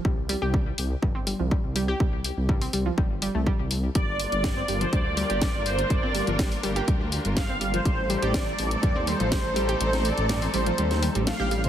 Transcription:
<<
  \new Staff \with { instrumentName = "Supersaw synth" } { \time 4/4 \key g \minor \tempo 4 = 123 r1 | r1 | d''8. d''4 c''16 d''8 d''4 c''8 | d''4 r2 f''8. c''16~ |
c''8. d''4 d''8. c''4. | c''8 d''4 c''4 r8 f''8. c''16 | }
  \new Staff \with { instrumentName = "String section" } { \time 4/4 \key g \minor << { r1 | r1 | <bes d' f' bes'>1~ | <bes d' f' bes'>1 |
<a c' ees' a'>1~ | <a c' ees' a'>1 | } \\ { r1 | r1 | g1~ | g1~ |
g1~ | g1 | } >> }
  \new Staff \with { instrumentName = "Synth pluck" } { \clef bass \time 4/4 \key g \minor g16 r16 g16 g'16 g16 r8. g,16 c'16 g16 f16 g16 r16 g16 g'16 | g16 r8. g,16 c'16 g16 f16 g16 r16 g16 a16 g16 r8. | g16 r8. g,16 c'16 g16 f16 g16 r16 g16 g'16 g16 r8. | g,16 c'16 g16 f16 g16 r16 g16 g'16 g16 r8. g,16 c'16 g16 f16 |
g16 r16 g16 g'16 g16 r8. g,16 c'16 g16 f16 g16 r16 g16 g'16 | g16 r8. g,16 c'16 g16 f16 g16 r16 g16 g16 a16 g'16 g16 r16 | }
  \new Staff \with { instrumentName = "Detuned saw bass" } { \clef bass \time 4/4 \key g \minor c,8. c,8. c,16 r16 g,,8. c,16 r16 c,8. | c,8. c,8. c,16 r16 g,,8. c,16 r16 c,8. | g,,8. g,,8. g,,16 r16 d,8. g,,16 r16 g,,8. | g,,8. g,,8. g,,16 r16 d,8. g,,16 r16 g,,8. |
a,,8. a,,8. a,,16 r16 ees,8. a,,16 r16 a,,8. | a,,8. a,,8. a,,16 r16 ees,8. a,,16 r16 a,,8. | }
  \new DrumStaff \with { instrumentName = "Drums" } \drummode { \time 4/4 bd8 hho8 bd8 hho8 bd8 hho8 bd8 hho8 | bd8 hho8 bd16 hho16 hho8 bd8 hho8 bd8 hho8 | <hh bd>8 hho16 hh16 <hh bd sn>8 hho16 hh16 <hh bd>8 hho16 hh16 <hh bd sn>8 hho16 hh16 | <hh bd>8 hho16 hh16 <hh bd sn>16 hho16 hho16 hh16 <hh bd>8 hho16 hh16 <hh bd sn>8 hho16 hh16 |
<hh bd>8 hho16 hh16 <hh bd sn>8 hho16 hh16 <hh bd>8 hho16 hh16 <hh bd sn>8 hho16 hh16 | hh16 <hh sn>16 hho16 hh16 <hh sn>16 hho16 hho16 hh16 hh16 <hh sn>16 hho16 hh16 <hh sn tommh>16 tommh16 hho16 <hh toml>16 | }
>>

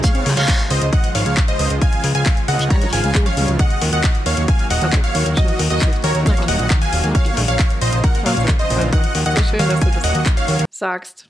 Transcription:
<<
  \new Staff \with { instrumentName = "Synth pluck" } { \time 4/4 \key ees \dorian \tempo 4 = 135 f''8 r16 f''8 r16 ees''16 r16 ges''16 r16 f''8 r16 ees''8 r16 | aes''8 r16 aes''8 r16 ges''16 r16 bes''16 r16 aes''8 r16 f''8 r16 | ges''8 r16 ges''8 r16 f''16 r16 aes''16 r16 ges''8 r16 f''8 r16 | ees''8 r16 ees''8 r16 des''16 r16 f''16 r16 ges''8 r16 aes''8 r16 |
f''8 r16 f''8 r16 ees''16 r16 ges''16 r16 f''8 r16 ees''8 r16 | ges''8 r16 ges''8 r16 f''16 r16 aes''16 r16 ges''8 r16 f''8 r16 | }
  \new Staff \with { instrumentName = "Supersaw synth" } { \time 4/4 \key ees \dorian <des'' f''>8 r16 <des'' f''>8 r16 <c'' ees''>16 r16 <ees'' ges''>16 r16 <des'' f''>8 r16 <c'' ees''>8 r16 | <f'' aes''>8 r16 <f'' aes''>8 r16 <ees'' ges''>16 r16 <des'' bes''>16 r16 <f'' aes''>8 r16 <des'' f''>8 r16 | <ees'' ges''>8 r16 <ees'' ges''>8 r16 <des'' f''>16 r16 <f'' aes''>16 r16 <ees'' ges''>8 r16 <des'' f''>8 r16 | <ges' ees''>8 r16 <ges' ees''>8 r16 <bes' des''>16 r16 <des'' f''>16 r16 <ees'' ges''>8 r16 <f'' aes''>8 r16 |
<des'' f''>8 r16 <des'' f''>8 r16 <c'' ees''>16 r16 <bes' ges''>16 r16 <des'' f''>8 r16 <c'' ees''>8 r16 | <ees'' ges''>8 r16 <ees'' ges''>8 r16 <des'' f''>16 r16 <f'' aes''>16 r16 <ees'' ges''>8 r16 <des'' f''>8 r16 | }
  \new Staff \with { instrumentName = "Analog synth bass" } { \clef bass \time 4/4 \key ees \dorian r8 des,16 des,16 r8 des,16 des,16 r8 aes,,16 des,16 r8 des,16 des,16 | r8 des,16 des,16 r8 des,16 des,16 r8 aes,,16 des,16 r8 des,16 des,16 | r8 ees,16 ees,16 r8 ees,16 ees,16 r8 ees,,16 ees,16 r8 ees,16 ees,16 | r8 ees,16 ees,16 r8 ees,16 ees,16 r8 ees,,16 bes,,16 r8 ees,,16 ees,16 |
r8 bes,,16 bes,,16 r8 bes,,16 bes,,16 r8 bes,16 bes,,16 r8 bes,,16 bes,,16 | r8 ees,16 ees,16 r8 ees,16 ees,16 r8 ees,,16 ees,16 r8 ees,16 ees,16 | }
  \new DrumStaff \with { instrumentName = "Drums" } \drummode { \time 4/4 <hh bd>16 hh16 hho16 hh16 <hc hh bd>16 hh16 hho16 hh16 <hh bd>16 hh16 hho16 hh16 <hc hh bd>16 hh16 hho16 hh16 | <hh bd>16 hh16 hho16 hh16 <hc hh bd>16 hh16 hho16 hh16 <hh bd>16 hh16 hho16 hh16 <hc hh bd>16 hh16 hho16 hh16 | <hh bd>16 hh16 hho16 hh16 <hc hh bd>16 hh16 hho16 hh16 <hh bd>16 hh16 hho16 hh16 <hc hh bd>16 hh16 hho16 hh16 | <hh bd>16 hh16 hho16 hh16 <hc hh bd>16 hh16 hho16 hh16 <hh bd>16 hh16 hho16 hh16 <hc hh bd>16 hh16 hho16 hh16 |
<hh bd>16 hh16 hho16 hh16 <hc hh bd>16 hh16 hho16 hh16 <hh bd>16 hh16 hho16 hh16 <hc hh bd>16 hh16 hho16 hh16 | <hh bd>16 hh16 hho16 hh16 <hc hh bd>16 hh16 hho16 hh16 <hh bd>16 hh16 hho16 hh16 <hc hh bd>16 hh16 hho16 hh16 | }
>>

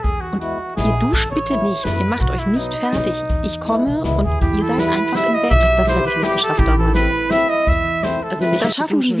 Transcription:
<<
  \new Staff \with { instrumentName = "Trumpet" } { \time 3/4 \key e \major \tempo 4 = 165 gis'8 fis'8 fis'4 gis'4 | a'8 cis''4. b'4 | fis'8 e'8 dis'2~ | dis'2 r8 gis'8 |
\key e \minor g'8 a'8 b'4 e''8 dis''8 | e''4 c''8 b'8 g'8 a'8 | g'8 a'8 b'4 e''8 dis''8 | e''4 c''8 a'8 b'8 e''8 | }
  \new Staff \with { instrumentName = "Clarinet" } { \time 3/4 \key e \major r2. | r2. | r2. | r2. |
\key e \minor e'2. | g'2. | e'2.~ | e'4.~ e'16 r4 r16 | }
  \new Staff \with { instrumentName = "Accordion" } { \time 3/4 \key e \major r4 <gis b e'>8 r8 <gis b e'>8 r8 | r4 <a b e'>8 r8 <a b e'>8 r8 | r4 <fis b dis'>8 r8 <fis b dis'>8 r8 | r4 <gis b e'>8 r8 <gis b e'>8 r8 |
\key e \minor r4 <g b e'>8 r8 <g b e'>8 r8 | r4 <g b e'>8 r8 <g b e'>8 r8 | r4 <a c' e'>8 r8 <a c' e'>8 r8 | r4 <a c' e'>8 r8 <a c' e'>8 r8 | }
  \new Staff \with { instrumentName = "Upright bass" } { \clef bass \time 3/4 \key e \major e,2 ais,,4 | a,,2 fis,4 | b,,2 b,,4 | e,4. b,,8 cis,8 dis,8 |
\key e \minor e,2 r4 | b,,2 r4 | a,,2 r4 | e,2 r4 | }
  \new DrumStaff \with { instrumentName = "Drums" } \drummode { \time 3/4 <hh bd>4 hh4 <hh sn>4 | <hh bd>4 hh4 <hh sn>4 | <hh bd>4 hh4 <hh sn>4 | <hh bd>4 hh4 <hh sn>4 |
<hh bd>4 <hh sn>4 <hh sn>4 | <hh bd>4 <hh sn>4 <hh sn>4 | <hh bd>4 <hh sn>4 <hh sn>4 | <hh bd>4 <hh sn>4 \tuplet 3/2 { sn8 sn8 sn8 } | }
>>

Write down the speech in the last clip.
und ihr duscht bitte nicht, ihr macht euch nicht fertig. Ich komme und ihr seid einfach im Bett. Das hätte ich nicht geschafft damals. tja. Also nicht Das zu schaffen die duschen.